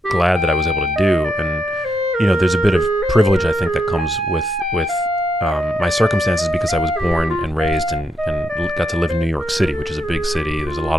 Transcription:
\new Staff \with { instrumentName = "Clarinet" } { \time 12/8 \key ees \major \tempo 4. = 66 g'8 g''4 ees''8 d''4 c''8 bes'4 aes'8 c''8 bes'8 | aes'8 aes''4 g''8 f''4 ees''8 d''4 ees''8 f''8 g'8 | f'8 f''8 r8 ees''8 d''4 c''8 bes'8 a'8 aes'8 g'8 f'8 | }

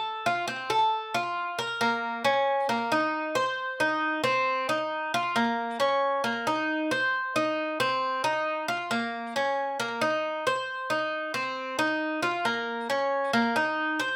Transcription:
\new Staff \with { instrumentName = "Cuban tres" } { \time 4/4 \key bes \minor \tempo 4 = 135 a'8 f'8 c'8 a'4 f'4 bes'8 | bes4 des'4 bes8 ees'4 c''8~ | c''8 ees'4 c'4 ees'4 f'8 | bes4 des'4 bes8 ees'4 c''8~ |
c''8 ees'4 c'4 ees'4 f'8 | bes4 des'4 bes8 ees'4 c''8~ | c''8 ees'4 c'4 ees'4 f'8 | bes4 des'4 bes8 ees'4 c''8 | }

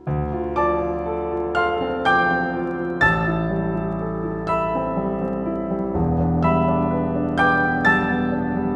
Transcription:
\new Staff \with { instrumentName = "Grand piano" } { \time 6/8 \key d \dorian \tempo 4. = 41 << { r8 <d'' a'' d'''>4 <f'' c''' f'''>8 <g'' d''' g'''>4 | <a'' e''' a'''>4. <e'' b'' e'''>4. | r8 <e'' b'' e'''>4 <g'' d''' g'''>8 <a'' e''' a'''>4 | } \\ { d,16 f'16 f16 f'16 a'16 f'16 a'16 c'16 f16 c'16 f'16 f16 | a,,16 e'16 g16 e'16 a'16 e'16 a'16 c'16 g16 c'16 e'16 g16 | <e,, e,>16 d'16 g16 d'16 b'16 d'16 b'16 b16 g16 b16 d'16 g16 | } >> }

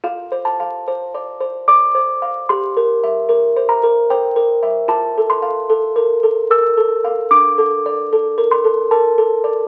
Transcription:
\new Staff \with { instrumentName = "Music box" } { \time 3/4 \key f \major \tempo 4 = 75 << { f''8 a''4. d'''4 | c'''4. bes''8 g''4 | a''8 c'''4. e'''4 | d'''4. c'''8 a''4 | } \\ { \tuplet 3/2 { f'8 c''8 f''8 c''8 d''8 c''8 d''8 c''8 f''8 } | \tuplet 3/2 { g'8 bes'8 e''8 bes'8 c''8 bes'8 c''8 bes'8 e''8 } | \tuplet 3/2 { f'8 a'8 f''8 a'8 bes'8 a'8 bes'8 a'8 f''8 } | \tuplet 3/2 { d'8 a'8 d''8 a'8 bes'8 a'8 bes'8 a'8 d''8 } | } >> }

